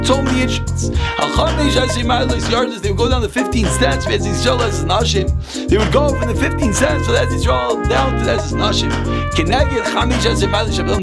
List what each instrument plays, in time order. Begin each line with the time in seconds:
Already playing: fingered electric bass F1, fm electric piano A#3 D4 F4 G#4 D5, muted trumpet A#4
0.13 shaker
0.27 clap, shaker
0.40 fm electric piano A#3 D4 F4 G#4 C5, shaker
0.67 fingered electric bass F1, shaker
0.81 fm electric piano A#3 D4 F4 G#4 C5, shaker
0.95 fingered electric bass F1, muted trumpet A#4, kick, shaker
1.21 fm electric piano A#3 D4 D#4 G4 D5, low woodblock, shaker
1.35 fingered electric bass C2, kick, shaker
1.48 muted trumpet C5, clap, shaker
1.63 fm electric piano A#3 D4 D#4 G4 D#5
1.75 fingered electric bass F1, shaker
1.89 low woodblock, shaker
2.02 fm electric piano A#3 D4 D#4 G4 D5, muted trumpet A#4, kick, shaker
2.29 kick, low woodblock, shaker
2.44 clap, shaker
2.56 fm electric piano A#3 D4 D#4 G4 C5, shaker
2.84 fingered electric bass F1, shaker
2.98 fm electric piano A#3 D4 D#4 G4 C5, shaker
3.11 fingered electric bass F1, kick, shaker
3.37 fm electric piano C4 F4 G4 G#4 D#5, muted trumpet G#4, low woodblock, shaker
3.52 fingered electric bass C2, kick, shaker
3.65 muted trumpet C5, clap, shaker
3.80 fm electric piano C4 F4 G4 G#4 F5
3.92 fingered electric bass F1, kick, shaker
4.06 low woodblock, shaker
4.19 fm electric piano C4 F4 G#4 D#5 G5, muted trumpet G#4, shaker
4.46 shaker
4.60 clap, shaker
4.72 fm electric piano C4 F4 G4 G#4 D5, shaker
5.00 fingered electric bass D#2, shaker
5.15 fm electric piano C4 F4 G4 G#4 D5, shaker
5.27 fingered electric bass F1, kick, shaker
5.54 fm electric piano C4 D#4 F4 A#4 D5, shaker
5.69 fingered electric bass C2, kick, shaker
5.81 clap, shaker
5.95 fm electric piano C4 D#4 F4 A#4 D#5
6.08 fingered electric bass F1, muted trumpet C5, shaker
6.22 low woodblock, shaker
6.34 fm electric piano C4 D#4 F4 A#4 D5, muted trumpet A#4, kick, shaker
6.62 muted trumpet C5, kick, low woodblock, shaker
6.76 clap, shaker
6.88 fingered electric bass F1, fm electric piano C4 D#4 F4 A#4 C5, shaker
7.16 shaker
7.30 fm electric piano C4 D#4 F4 A#4 C5, shaker
7.43 fingered electric bass F1, muted trumpet A#4, kick, shaker
7.70 fm electric piano A#3 D4 F4 G#4 D5, muted trumpet G#4, low woodblock, shaker
7.84 fingered electric bass C2, kick, shaker
7.97 clap, shaker
8.11 fm electric piano A#3 D4 F4 G#4 F5
8.24 fingered electric bass F1, kick, shaker
8.38 low woodblock, shaker
8.50 fm electric piano A#3 D4 F4 G#4 D5, muted trumpet C5, shaker
8.78 muted trumpet A#4, shaker
8.92 clap, shaker
9.05 fm electric piano A#3 D4 F4 G#4 C5, muted trumpet D5, shaker
9.32 fingered electric bass F1, shaker
9.46 fm electric piano A#3 D4 F4 G#4 C5, shaker
9.59 fingered electric bass F1, muted trumpet A#4, kick, shaker
9.85 fm electric piano A#3 D4 D#4 G4 D5, low woodblock, shaker
10.00 fingered electric bass C2, kick, shaker
10.13 muted trumpet C5, clap, shaker
10.27 fm electric piano A#3 D4 D#4 G4 D#5
10.40 fingered electric bass F1, muted trumpet A#4, shaker
10.54 low woodblock, shaker
10.67 fm electric piano A#3 D4 D#4 G4 D5, muted trumpet G4, kick, shaker
10.94 kick, low woodblock, shaker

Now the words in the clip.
So many instruments. Yardas, they would go down the 15 steps. They would go from the 15 steps for Ezra Yisrael down to Ezra's Nashim. Keneged Chamish Shabelim,